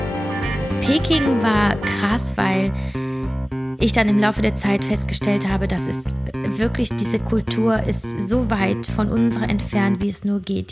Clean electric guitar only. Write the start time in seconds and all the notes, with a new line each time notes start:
0.15 muted clean electric guitar stroke
0.28 F4 A#4 D5
0.42 F4 A#4 D5
0.56 muted clean electric guitar stroke
0.70 muted clean electric guitar stroke
0.85 F4 A#4 F5
0.99 muted clean electric guitar stroke
1.12 F4 A#4 D5
1.40 muted clean electric guitar stroke
1.68 muted clean electric guitar stroke
1.81 F4 A#4 D5
1.96 muted clean electric guitar stroke